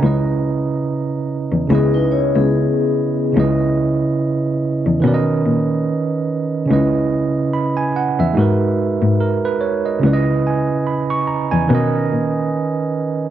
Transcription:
0.00 0.65 C#2 loud
0.00 1.64 C#3 medium
0.00 1.65 C#4 medium
0.00 1.66 E4 medium
0.00 0.25 A#5 medium
0.04 1.67 B4 medium
0.04 1.68 D#5 medium
1.52 1.69 E2 medium
1.67 2.32 C#2 loud
1.67 3.31 C#3 medium
1.67 1.93 B3 medium
1.67 3.33 C#4 medium
1.67 3.34 E4 medium
1.67 1.93 G#4 medium
1.73 3.35 B4 medium
1.73 3.36 D#5 medium
1.94 2.11 D#4 medium
1.94 2.11 B4 medium
2.11 2.34 E4 medium
2.11 2.34 C#5 medium
2.35 2.53 C#2 medium
2.35 3.33 B3 medium
2.35 3.33 G#4 medium
3.33 4.98 C#3 medium
3.33 4.99 C#4 medium
3.33 5.00 E4 medium
3.37 3.99 C#2 loud
3.37 5.01 B4 medium
3.37 5.02 D#5 medium
4.86 5.03 E2 medium
5.00 5.43 B2 loud
5.00 6.65 D#3 medium
5.00 6.66 C#4 medium
5.00 6.66 B4 medium
5.06 6.68 A#4 medium
5.06 5.13 D5 medium
5.14 6.72 D#5 medium
5.46 5.85 A#2 medium
6.66 8.31 C#3 medium
6.66 8.32 C#4 medium
6.66 6.77 D#4 soft
6.71 7.32 C#2 medium
6.71 8.34 B4 medium
6.71 7.53 D#5 medium
6.76 8.36 E4 medium
7.53 7.76 B5 medium
7.77 7.94 G#5 medium
7.96 8.18 F#5 medium
8.19 8.37 E2 medium
8.19 8.59 E5 medium
8.33 9.98 G#3 medium
8.33 9.99 D#4 medium
8.33 10.00 F#4 medium
8.37 8.99 G#2 loud
8.37 9.19 A#4 medium
8.37 9.20 B4 medium
9.02 9.19 G#2 medium
9.21 9.43 A#4 medium
9.45 9.61 B4 medium
9.61 9.84 C#5 medium
9.86 10.12 D#5 medium
9.99 11.65 C#3 medium
9.99 11.66 C#4 medium
9.99 11.67 E4 medium
10.03 10.65 C#2 loud
10.03 11.68 B4 medium
10.03 10.13 D5 medium
10.13 11.72 D#5 medium
10.47 10.86 G#5 medium
10.87 11.09 B5 medium
11.10 11.28 C#6 medium
11.28 11.51 A#5 medium
11.52 11.69 E2 medium
11.52 11.91 G#5 medium
11.67 12.10 B2 loud
11.67 13.30 D#3 medium
11.67 13.30 C#4 medium
11.67 13.30 B4 medium
11.73 13.30 A#4 medium
11.73 13.30 D#5 medium
12.12 12.51 A#2 medium

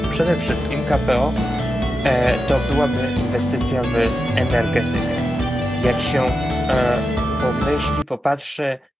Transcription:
0.00 0.22 D2 loud
0.00 0.93 E3 medium
0.00 0.92 A3 medium
0.00 0.25 D4 medium
0.00 0.45 A4 medium
0.00 kick loud
0.00 closed hi-hat medium
0.04 0.15 G4 medium
0.15 0.47 A4 medium
0.26 0.45 E2 medium
0.26 0.70 D4 medium
0.26 open hi-hat medium
0.48 0.67 D2 loud
0.48 0.98 A4 medium
0.48 kick loud
0.48 snare loud
0.48 closed hi-hat medium
0.70 0.89 D2 loud
0.70 1.38 D4 medium
0.70 open hi-hat medium
0.93 1.12 B1 medium
0.93 1.14 A3 medium
0.93 kick loud
0.93 closed hi-hat medium
1.15 1.34 B1 medium
1.15 1.58 A3 medium
1.15 open hi-hat medium
1.37 1.56 B1 medium
1.37 2.04 D4 medium
1.37 1.59 F#5 loud
1.37 kick loud
1.37 snare loud
1.37 closed hi-hat medium
1.59 1.78 B1 medium
1.59 2.71 A3 medium
1.59 2.06 E5 loud
1.59 open hi-hat medium
1.82 2.01 B1 loud
1.82 2.26 F#4 medium
1.82 kick loud
1.82 closed hi-hat medium
2.04 2.27 D2 medium
2.04 2.48 D4 medium
2.04 2.27 D5 medium
2.04 open hi-hat medium
2.26 2.45 B1 loud
2.26 2.76 F#4 medium
2.26 2.50 C#5 medium
2.26 kick loud
2.26 snare loud
2.26 closed hi-hat medium
2.48 2.71 B1 loud
2.48 3.16 D4 medium
2.48 2.71 B4 medium
2.48 open hi-hat medium
2.71 2.90 G1 loud
2.71 2.93 B3 medium
2.71 3.14 B4 medium
2.71 kick loud
2.71 closed hi-hat medium
2.93 3.12 G1 loud
2.93 3.38 B3 medium
2.93 open hi-hat medium
3.16 3.35 G1 medium
3.16 3.83 D4 medium
3.16 kick loud
3.16 snare loud
3.16 closed hi-hat medium
3.38 3.56 G1 medium
3.38 4.54 B3 medium
3.38 open hi-hat medium
3.61 3.79 G1 loud
3.61 4.05 F#4 medium
3.61 kick loud
3.61 closed hi-hat medium
3.83 4.06 B1 medium
3.83 4.28 D4 medium
3.83 4.51 C#5 medium
3.83 open hi-hat medium
4.05 4.24 G1 loud
4.05 4.55 F#4 medium
4.05 kick loud
4.05 snare medium
4.17 high tom medium
4.28 4.46 G1 loud
4.28 4.94 D4 medium
4.28 mid tom loud
4.39 floor tom medium
4.50 4.68 E1 loud
4.50 8.02 E3 medium
4.50 6.27 E3 medium
4.50 6.27 B3 medium
4.50 8.02 D4 medium
4.50 6.26 G4 medium
4.50 4.95 B4 loud
4.50 kick loud
4.50 closed hi-hat medium
4.50 tambourine medium
4.72 4.91 E1 loud
4.72 5.16 B3 medium
4.72 open hi-hat medium
4.72 tambourine medium
4.94 5.13 E1 loud
4.94 5.61 D4 medium
4.94 5.18 D5 medium
4.94 kick loud
4.94 snare loud
4.94 closed hi-hat medium
4.94 tambourine medium
5.17 5.35 E1 medium
5.17 6.33 B3 medium
5.17 5.41 E5 medium
5.17 open hi-hat medium
5.17 tambourine medium
5.39 5.58 E1 loud
5.39 5.83 G4 medium
5.39 6.09 D5 loud
5.39 kick loud
5.39 closed hi-hat medium
5.39 tambourine soft
5.61 5.80 G1 medium
5.61 6.05 D4 medium
5.61 open hi-hat medium
5.61 tambourine soft
5.83 6.02 E1 loud
5.83 6.33 G4 medium
5.83 kick loud
5.83 snare loud
5.83 closed hi-hat medium
5.83 tambourine medium
6.05 6.24 E1 loud
6.05 6.72 D4 medium
6.05 6.27 F#5 loud
6.05 open hi-hat medium
6.05 tambourine medium
6.28 6.47 D2 loud
6.28 8.02 E3 medium
6.28 8.02 A3 medium
6.28 8.02 A4 medium
6.28 6.50 F#5 loud
6.28 kick loud
6.28 closed hi-hat medium
6.28 tambourine medium
6.50 6.69 D2 loud
6.50 6.95 A3 medium
6.50 6.73 F#5 medium
6.50 open hi-hat medium
6.50 tambourine medium
6.72 6.91 D2 loud
6.72 7.39 D4 medium
6.72 7.14 E5 medium
6.72 kick loud
6.72 snare loud
6.72 closed hi-hat medium
6.72 tambourine medium
6.95 7.14 D2 medium
6.95 8.02 A3 medium
6.95 open hi-hat medium
6.95 tambourine medium
7.17 7.36 D2 loud
7.17 7.62 A4 medium
7.17 7.40 D6 medium
7.17 kick loud
7.17 closed hi-hat loud
7.39 7.58 E2 medium
7.39 7.84 D4 medium
7.39 7.63 F#6 medium
7.39 open hi-hat medium
7.39 tambourine soft
7.61 7.80 D2 loud
7.61 8.02 A4 medium
7.61 7.84 E6 loud
7.61 kick loud
7.61 snare loud
7.61 closed hi-hat medium
7.61 tambourine medium
7.83 8.02 D2 loud
7.83 8.02 D4 medium
7.83 8.02 D6 loud
7.83 open hi-hat medium
7.83 tambourine medium

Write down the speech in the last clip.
Przede wszystkim KPO E, to byłaby inwestycja w energetykę. Jak się e, pomyśli, popatrzy,